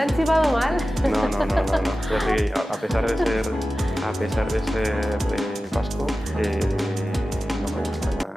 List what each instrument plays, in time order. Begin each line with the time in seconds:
0.07 detuned saw bass A1, hollow-body jazz guitar A3 B3 C#4 E4 F#4, kick, closed hi-hat
0.26 closed hi-hat, cabasa
0.35 closed hi-hat
0.44 snare, closed hi-hat
0.61 detuned saw bass E1, closed hi-hat, cabasa
0.70 hollow-body jazz guitar A3 B3 C#4 E4 F#4
0.79 closed hi-hat
0.88 closed hi-hat
0.95 detuned saw bass E1, hollow-body jazz guitar A3 B3 C#4 E4 F#4, kick, closed hi-hat, cabasa
1.06 closed hi-hat
1.15 snare, closed hi-hat, cabasa
1.32 closed hi-hat, cabasa
1.48 detuned saw bass A1, hollow-body jazz guitar A3 B3 C#4 E4 F#4, kick, closed hi-hat
1.67 kick, closed hi-hat, cabasa
1.76 closed hi-hat
1.85 snare, closed hi-hat
2.03 detuned saw bass E1, closed hi-hat, cabasa
2.11 hollow-body jazz guitar A3 B3 C#4 E4 F#4
2.20 closed hi-hat
2.29 closed hi-hat
2.38 kick, closed hi-hat, cabasa
2.47 closed hi-hat
2.56 snare, closed hi-hat, cabasa
2.73 closed hi-hat, cabasa
2.89 detuned saw bass F#1, hollow-body jazz guitar A3 B3 C#4 E4 G#4, kick, closed hi-hat
3.09 closed hi-hat, cabasa
3.18 closed hi-hat
3.26 snare, closed hi-hat
3.44 detuned saw bass C#2, closed hi-hat, cabasa
3.52 hollow-body jazz guitar A3 B3 C#4 E4 G#4
3.62 closed hi-hat
3.70 closed hi-hat
3.77 detuned saw bass F#2, hollow-body jazz guitar A3 B3 C#4 E4 G#4, kick, closed hi-hat, cabasa
3.88 closed hi-hat
3.97 snare, closed hi-hat, cabasa
4.14 closed hi-hat, cabasa
4.30 detuned saw bass F#1, hollow-body jazz guitar A3 B3 C#4 E4 G#4, kick, closed hi-hat
4.50 kick, closed hi-hat, cabasa
4.59 closed hi-hat
4.67 snare, closed hi-hat
4.85 detuned saw bass C#2, closed hi-hat, cabasa
4.93 hollow-body jazz guitar A3 B3 C#4 E4 G#4
5.03 closed hi-hat
5.12 closed hi-hat
5.20 hollow-body jazz guitar A3 B3 C#4 E4 G#4, kick, closed hi-hat, cabasa
5.29 closed hi-hat
5.38 snare, closed hi-hat, cabasa
5.56 closed hi-hat, cabasa
5.72 detuned saw bass G#1, hollow-body jazz guitar G#3 B3 D#4 F#4 G#4, kick, closed hi-hat
5.91 closed hi-hat, cabasa
6.00 closed hi-hat
6.09 snare, closed hi-hat
6.26 detuned saw bass D#2, closed hi-hat, cabasa
6.34 hollow-body jazz guitar G#3 B3 D#4 F#4 G#4
6.44 closed hi-hat
6.53 closed hi-hat
6.60 detuned saw bass G#2, hollow-body jazz guitar G#3 B3 D#4 F#4 G#4, kick, closed hi-hat, cabasa
6.71 closed hi-hat
6.79 snare, closed hi-hat, cabasa
6.97 closed hi-hat, cabasa
7.13 detuned saw bass G#1, hollow-body jazz guitar G#3 B3 D#4 F#4 G#4, kick, closed hi-hat
7.32 kick, closed hi-hat, cabasa
7.41 closed hi-hat, cabasa
7.50 snare, closed hi-hat
7.67 detuned saw bass D#2, snare, closed hi-hat, cabasa
7.75 hollow-body jazz guitar G#3 B3 D#4 F#4 G#4
7.85 closed hi-hat
7.94 closed hi-hat
8.01 detuned saw bass D#1, hollow-body jazz guitar G#3 B3 D#4 F#4 G#4, kick, closed hi-hat, cabasa
8.12 closed hi-hat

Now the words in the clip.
han chivado mal. No, no, no, no, no. a pesar de ser a pesar de ser eh, vasco, eh, no me gusta la.